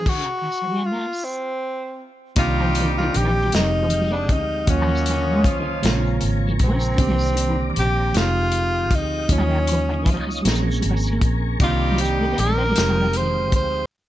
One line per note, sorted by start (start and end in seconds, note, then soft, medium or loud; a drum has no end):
0.00 0.10 G#4 medium
0.06 0.87 F#4 loud
0.06 kick loud
0.06 crash medium
0.86 1.26 F4 medium
1.24 2.09 C4 medium
2.35 3.10 C2 loud
2.35 2.43 D3 medium
2.35 3.48 G3 loud
2.35 3.52 A#3 medium
2.35 3.52 C4 medium
2.35 3.53 D4 medium
2.35 3.48 D#4 loud
2.35 2.92 F4 loud
2.35 3.48 G4 loud
2.35 3.51 C5 medium
2.35 3.51 D5 medium
2.35 3.51 A#5 medium
2.35 3.51 D6 medium
2.35 kick loud
2.35 closed hi-hat medium
2.40 3.55 D#3 medium
2.40 3.54 G4 medium
2.75 closed hi-hat medium
2.98 3.18 F4 medium
3.14 3.49 A#1 medium
3.14 3.56 G4 loud
3.14 closed hi-hat soft
3.51 4.30 F1 medium
3.51 4.66 F3 medium
3.51 3.59 G3 soft
3.51 4.67 G#3 medium
3.51 4.68 C4 medium
3.51 4.69 D#4 medium
3.51 4.14 D#4 loud
3.51 5.81 F5 medium
3.51 4.67 G5 medium
3.51 4.66 D#6 medium
3.51 snare loud
3.51 closed hi-hat medium
3.56 4.71 G#3 medium
3.56 4.69 G4 medium
3.90 closed hi-hat soft
4.12 4.34 D4 medium
4.29 4.64 D2 medium
4.29 4.71 D#4 medium
4.29 kick medium
4.29 closed hi-hat soft
4.66 5.46 D#2 medium
4.66 5.82 D#3 medium
4.66 4.74 F3 medium
4.66 5.40 A#3 medium
4.66 5.83 A#3 medium
4.66 5.40 C#4 medium
4.66 5.84 C#4 medium
4.66 5.40 F#4 loud
4.66 5.82 C#5 medium
4.66 5.82 D#5 medium
4.66 5.82 D#6 medium
4.66 kick loud
4.66 closed hi-hat medium
4.71 5.86 F#3 medium
4.71 5.84 F4 medium
5.06 closed hi-hat medium
5.44 5.80 C#2 medium
5.44 6.56 F3 medium
5.44 6.56 C#4 medium
5.44 6.56 F4 medium
5.44 kick medium
5.44 closed hi-hat soft
5.82 6.18 A#1 loud
5.82 5.89 C3 medium
5.82 6.98 G#3 medium
5.82 6.97 A#3 medium
5.82 6.98 C4 medium
5.82 6.97 A#4 medium
5.82 6.97 G#5 medium
5.82 8.12 A#5 medium
5.82 6.98 C#6 medium
5.82 snare loud
5.82 closed hi-hat medium
5.86 7.01 C#3 medium
5.86 7.00 F4 medium
6.21 6.57 G#1 medium
6.21 closed hi-hat soft
6.59 6.95 A#1 medium
6.59 7.73 C4 loud
6.59 kick medium
6.59 closed hi-hat soft
6.97 7.72 C2 loud
6.97 8.13 D#3 medium
6.97 8.14 A#3 medium
6.97 8.14 C4 medium
6.97 8.15 D4 medium
6.97 8.15 G4 medium
6.97 8.13 C5 medium
6.97 8.13 D5 medium
6.97 8.13 D6 medium
6.97 kick loud
6.97 closed hi-hat medium
7.37 closed hi-hat medium
7.76 8.11 A#1 medium
7.76 8.19 G4 loud
7.76 closed hi-hat soft
8.13 8.92 F1 loud
8.13 9.28 F3 medium
8.13 9.29 G#3 medium
8.13 9.28 G#3 medium
8.13 9.30 C4 medium
8.13 9.30 D#4 medium
8.13 10.42 F5 medium
8.13 9.28 G5 medium
8.13 9.28 D#6 medium
8.13 closed hi-hat medium
8.17 8.96 F4 loud
8.17 9.31 G4 medium
8.17 snare loud
8.52 closed hi-hat soft
8.91 9.26 D2 medium
8.91 kick medium
8.91 closed hi-hat soft
8.95 9.34 D#4 medium
9.28 10.07 D#2 loud
9.28 10.44 F#3 medium
9.28 10.44 A#3 medium
9.28 10.45 C#4 medium
9.28 10.46 D#4 medium
9.28 10.44 C#5 medium
9.28 10.44 D#5 medium
9.28 kick loud
9.28 closed hi-hat medium
9.32 10.17 C#4 loud
9.32 10.46 F4 medium
9.67 closed hi-hat medium
10.06 10.41 C#2 medium
10.06 kick medium
10.06 closed hi-hat soft
10.44 10.79 A#1 loud
10.44 11.60 F3 medium
10.44 11.59 A#3 medium
10.44 11.60 C4 medium
10.44 11.61 C#4 medium
10.44 11.62 G#4 medium
10.44 11.59 A#4 medium
10.44 11.59 G#5 medium
10.44 12.73 A#5 medium
10.44 11.59 C#6 medium
10.44 snare loud
10.44 closed hi-hat medium
10.82 11.18 G#1 medium
10.82 closed hi-hat soft
11.21 11.57 A#1 medium
11.21 kick loud
11.21 closed hi-hat soft
11.59 12.33 C2 medium
11.59 11.66 D3 medium
11.59 12.71 G3 medium
11.59 12.75 A#3 medium
11.59 12.76 C4 medium
11.59 12.76 D4 medium
11.59 12.71 D#4 loud
11.59 12.03 F4 loud
11.59 12.71 G4 loud
11.59 12.74 C5 medium
11.59 12.74 D5 medium
11.59 12.74 D6 medium
11.59 kick loud
11.59 closed hi-hat medium
11.63 12.78 D#3 medium
11.63 12.77 G4 medium
11.98 12.41 G4 loud
11.98 closed hi-hat medium
12.38 12.72 A#1 medium
12.38 13.18 A#4 loud
12.38 closed hi-hat soft
12.75 13.53 F1 medium
12.75 13.86 F3 medium
12.75 12.82 G3 soft
12.75 13.86 G#3 medium
12.75 13.86 C4 medium
12.75 13.86 D#4 medium
12.75 13.86 G4 medium
12.75 13.86 F5 medium
12.75 13.86 G5 medium
12.75 13.86 D#6 medium
12.75 snare loud
12.75 closed hi-hat medium
12.82 13.86 G#3 medium
13.13 13.54 C5 loud
13.13 closed hi-hat soft
13.52 13.86 D2 medium
13.52 13.86 C5 loud
13.52 kick medium
13.52 closed hi-hat soft